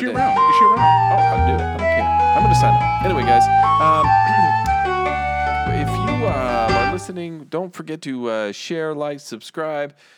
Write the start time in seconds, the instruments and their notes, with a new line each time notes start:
0.15 upright bass G1, flute G5
0.36 cuban tres A#4, flute C6
0.76 upright bass A#1, cuban tres G4, flute A#5
0.98 flute A5
1.18 cuban tres A#4, flute G5
1.37 upright bass E2
1.58 cuban tres G#4, flute F#5
1.79 cuban tres E4, flute E5
2.00 flute G#5
2.19 cuban tres B4
2.39 upright bass B1
2.60 cuban tres G#4
2.80 upright bass A#1, cuban tres E4
3.01 upright bass A1
3.22 cuban tres G4
3.43 flute G5
3.63 cuban tres A4, flute C#6
4.03 upright bass A2, cuban tres G4, flute A5
4.44 cuban tres A4
4.64 upright bass D2, flute G5
4.85 cuban tres F#4, flute F#5
5.06 cuban tres D4
5.46 cuban tres A4
5.66 upright bass A1
5.87 cuban tres F#4
6.07 upright bass A1, cuban tres D4
6.28 upright bass G1
6.48 cuban tres G4
6.68 upright bass G1, cuban tres G3 D4 G4, flute G5